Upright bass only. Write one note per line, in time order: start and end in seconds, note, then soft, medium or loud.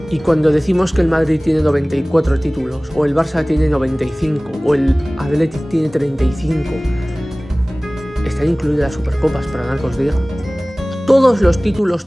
0.00 0.22 D#2 medium
0.27 0.83 C2 medium
0.93 1.07 F#2 medium
1.11 1.52 F#2 medium
1.59 2.15 F2 medium
2.25 2.53 C2 medium
2.56 2.85 C2 medium
2.91 3.46 C2 medium
3.56 3.70 C2 medium
3.74 4.15 F#2 medium
4.22 4.64 G#2 medium
4.68 4.83 D#2 medium
4.88 5.43 D#2 medium
5.53 6.09 A#1 medium
6.19 6.61 A#1 medium
6.65 6.80 A#1 medium
6.84 7.26 A#1 medium
7.31 7.46 A#1 medium
7.50 8.06 A#1 loud
8.15 8.71 C2 medium
8.81 9.23 C2 loud
9.28 9.43 C2 medium
9.47 9.88 C#2 medium
9.93 10.08 G#1 medium
10.12 10.68 F2 medium
10.77 11.33 F#2 medium
11.43 11.79 F#2 medium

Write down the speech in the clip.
Y cuando decimos que el Madrid tiene 94 títulos, o el Barça tiene 95, o el Athletic tiene 35, están incluidas las Supercopas, para nada que os diga. Todos los títulos